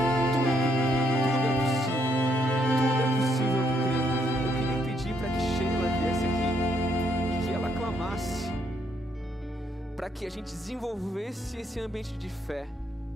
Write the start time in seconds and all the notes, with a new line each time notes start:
Already playing: C3 F4 A4 F5
0.46 E4 G4
1.15 D4
1.85 C3 C4 A4 E5
2.63 G5
3.39 E4 G4 G5
5.06 F2 A3 F4 F5